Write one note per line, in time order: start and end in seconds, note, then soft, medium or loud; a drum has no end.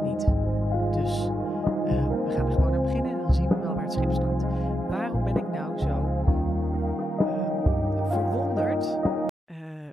0.00 2.58 F2 medium
0.00 1.19 D#3 medium
0.00 2.61 G3 medium
0.00 0.73 G#3 medium
0.00 2.60 G#3 soft
0.00 1.67 D#4 medium
0.00 6.24 F4 medium
0.00 6.24 C5 medium
0.00 0.76 D#5 medium
0.00 2.55 D#5 medium
0.00 6.24 G#5 medium
0.27 1.41 G#1 medium
0.27 2.12 C4 medium
0.27 kick loud
0.27 closed hi-hat medium
0.72 1.66 G#3 medium
0.72 1.63 F4 medium
0.72 1.68 F5 loud
0.72 closed hi-hat medium
1.20 2.68 D#3 medium
1.20 closed hi-hat medium
1.64 3.50 G#3 medium
1.64 2.10 D#4 medium
1.64 2.13 D#5 medium
1.64 muted fingered electric bass stroke soft
1.64 snare loud
1.64 closed hi-hat medium
1.91 2.10 C2 medium
2.10 2.56 A#3 medium
2.10 3.96 C4 medium
2.10 2.59 A#4 medium
2.10 closed hi-hat medium
2.37 2.56 C2 medium
2.56 3.00 C#2 loud
2.56 3.47 C4 medium
2.56 3.46 C5 medium
2.56 9.29 F5 medium
2.56 kick loud
2.56 closed hi-hat medium
3.04 4.88 F3 medium
3.04 closed hi-hat medium
3.29 3.49 C#2 medium
3.29 kick medium
3.29 cross-stick medium
3.51 4.42 G#3 medium
3.51 snare loud
3.51 closed hi-hat medium
3.76 muted fingered electric bass stroke soft
3.96 4.79 C2 medium
3.96 4.59 F3 medium
3.96 5.80 C4 medium
3.96 4.60 C4 soft
3.96 4.60 D#4 medium
3.96 closed hi-hat medium
4.43 5.34 G#3 medium
4.43 closed hi-hat medium
4.89 6.27 F3 medium
4.89 muted fingered electric bass stroke soft
4.89 closed hi-hat medium
5.14 5.33 A#1 medium
5.35 6.38 G#3 medium
5.35 snare loud
5.35 closed hi-hat medium
5.81 6.23 C#2 medium
5.81 6.38 C4 medium
5.81 closed hi-hat medium
6.27 6.91 D#2 loud
6.27 9.29 D#3 medium
6.27 6.90 G3 medium
6.27 6.91 C#4 medium
6.27 9.29 D#4 medium
6.27 6.91 F4 medium
6.27 9.29 A#4 medium
6.27 9.29 G5 medium
6.27 kick loud
6.27 closed hi-hat medium
6.74 8.58 A#3 medium
6.74 closed hi-hat medium
6.99 cross-stick medium
7.19 8.11 C#4 medium
7.19 8.09 D#4 medium
7.19 8.14 D#5 medium
7.19 snare loud
7.19 closed hi-hat medium
7.66 8.80 G2 medium
7.66 9.29 G4 medium
7.66 kick loud
7.66 closed hi-hat medium
8.11 9.03 C#4 medium
8.11 8.56 F4 medium
8.11 8.59 F5 loud
8.11 closed hi-hat medium
8.57 9.29 A#3 medium
8.57 8.80 D#4 medium
8.57 8.78 D#5 loud
8.57 closed hi-hat medium
9.03 9.29 C#4 medium
9.03 9.29 D#4 medium
9.03 9.29 D#5 loud
9.03 muted fingered electric bass stroke soft
9.03 snare loud
9.03 closed hi-hat medium